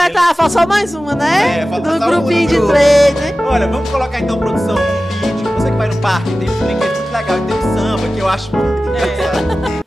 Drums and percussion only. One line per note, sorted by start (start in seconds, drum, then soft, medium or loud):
2.47 brush sweep soft
2.81 snare soft
2.81 hi-hat pedal medium
3.03 snare soft
3.15 snare soft
3.15 hi-hat pedal soft
3.50 brush sweep soft
3.85 snare soft
3.85 hi-hat pedal soft
4.54 brush sweep soft
4.75 kick medium
4.75 ride medium
4.88 hi-hat pedal medium
5.10 snare soft
5.22 snare soft
5.22 hi-hat pedal soft
5.44 snare soft
5.57 brush sweep soft
5.91 hi-hat pedal soft
5.91 high tom soft
6.02 high tom soft
6.14 high tom medium
6.25 snare soft
6.47 kick medium
6.47 crash medium
6.59 brush sweep soft
6.80 snare medium
6.80 ride medium
6.94 hi-hat pedal soft
7.28 snare soft
7.28 hi-hat pedal soft
7.49 snare soft
7.63 brush sweep soft
7.96 snare soft
7.96 hi-hat pedal soft
8.19 snare soft
8.65 brush sweep soft
8.98 snare medium
8.98 hi-hat pedal soft
9.21 snare soft
9.33 snare soft
9.33 hi-hat pedal soft
9.67 kick medium
9.67 crash medium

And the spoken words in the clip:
Aí tá, falta só mais uma, né? É, falta do só uma do grupinho grupo. de três, hein? Olha, vamos colocar então, produção, o vídeo. Você que vai no parque, tem uns brinquedos muito legais e tem um samba que eu acho muito engraçado.